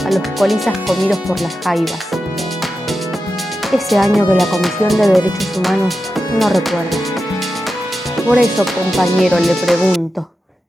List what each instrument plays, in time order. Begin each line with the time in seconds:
Already playing: grand piano D#3 A3 B3 C#4 F#4, string section A3 C#4 B4 D#5, trumpet section F#4
0.11 trumpet section F#4, closed hi-hat, shaker
0.24 finger snap, low conga, shaker
0.37 open hi-hat, shaker
0.49 closed hi-hat, shaker
0.61 closed hi-hat, high bongo, shaker
0.74 finger snap, high conga, shaker
0.86 open hi-hat, low conga, shaker
0.99 closed hi-hat, shaker
1.00 shaker
1.12 closed hi-hat, shaker
1.24 high conga, shaker
1.37 open hi-hat, high bongo, low conga, shaker
1.50 closed hi-hat, shaker
1.62 trumpet section A4, closed hi-hat, high bongo, shaker
1.76 shaker
1.87 open hi-hat, high bongo, shaker
2.00 finger snap, closed hi-hat, shaker
2.12 grand piano E3 G#3 B3 D#4 F#4, string section G#4 F#5 D#6, trumpet section B4, kick, closed hi-hat, riser, shaker
2.26 low conga
2.37 fingered electric bass E1, open hi-hat, shaker
2.51 closed hi-hat, shaker
2.63 fingered electric bass B1, kick, clap, closed hi-hat, shaker
2.76 fingered electric bass B1, shaker
2.87 grand piano E3 G#3 B3 D#4 F#4, trumpet section A4, open hi-hat, low conga, shaker
3.01 closed hi-hat, shaker
3.13 trumpet section G#4, kick, closed hi-hat, shaker
3.26 high conga, shaker
3.38 open hi-hat, shaker
3.52 fingered electric bass E1, closed hi-hat, shaker
3.63 trumpet section C#5, kick, clap, open hi-hat, shaker
3.77 shaker
3.89 fingered electric bass B1, open hi-hat, shaker
4.01 fingered electric bass E1, closed hi-hat, low conga, shaker
4.13 grand piano E3 G#3 B3 D#4 F#4, trumpet section D#5, kick, closed hi-hat, shaker
4.27 low conga
4.39 fingered electric bass E1, open hi-hat, shaker
4.52 muted fingered electric bass stroke, closed hi-hat, shaker
4.64 fingered electric bass B1, kick, clap, closed hi-hat, shaker
4.65 shaker
4.77 fingered electric bass B1, shaker
4.89 grand piano E3 G#3 B3 D#4 F#4, trumpet section C#5, open hi-hat, low conga, shaker
5.03 closed hi-hat, shaker
5.14 trumpet section B4, kick, closed hi-hat, shaker
5.27 high conga, shaker
5.39 open hi-hat, low conga, shaker
5.53 fingered electric bass E1, closed hi-hat, shaker
5.65 trumpet section B4, kick, clap, closed hi-hat, shaker
5.78 shaker
5.90 fingered electric bass B1, open hi-hat, shaker
6.03 fingered electric bass E1, closed hi-hat, shaker
6.15 grand piano D#3 A3 B3, string section B4 C#6 D#6, kick, closed hi-hat, shaker
6.17 grand piano C#4 G#4, trumpet section C#5, string section G#5, shaker
6.28 low conga
6.40 fingered electric bass A1, open hi-hat, shaker
6.42 shaker
6.54 closed hi-hat, shaker
6.66 fingered electric bass E2, kick, clap, closed hi-hat, shaker
6.79 fingered electric bass E2, shaker
6.90 grand piano D#3 A3 B3 C#4 A4, trumpet section B4, open hi-hat, low conga, shaker
7.05 closed hi-hat, shaker
7.17 trumpet section A4, kick, closed hi-hat, shaker
7.30 high conga, shaker
7.42 open hi-hat, shaker
7.55 fingered electric bass A1, closed hi-hat, shaker
7.67 trumpet section B4, kick, clap, open hi-hat, shaker
7.81 shaker
7.92 fingered electric bass B1, string section C#5 A5, open hi-hat, shaker
8.05 fingered electric bass B1, closed hi-hat, low conga, shaker
8.16 grand piano D#3 A3 B3 C#4 F#4, trumpet section C#5, kick, closed hi-hat, shaker
8.30 low conga
8.42 fingered electric bass B1, open hi-hat, shaker
8.56 closed hi-hat, shaker
8.68 fingered electric bass F#1, kick, clap, shaker
8.81 fingered electric bass F#1, shaker
8.92 grand piano D#3 A3 B3 C#4 F#4, trumpet section B4, open hi-hat, low conga, shaker
9.06 closed hi-hat, shaker
9.19 trumpet section A4, kick, closed hi-hat, shaker
9.32 high conga, shaker
9.43 open hi-hat, low conga, shaker
9.56 fingered electric bass B1, closed hi-hat, shaker
9.69 trumpet section A4, kick, clap, closed hi-hat, shaker
9.83 shaker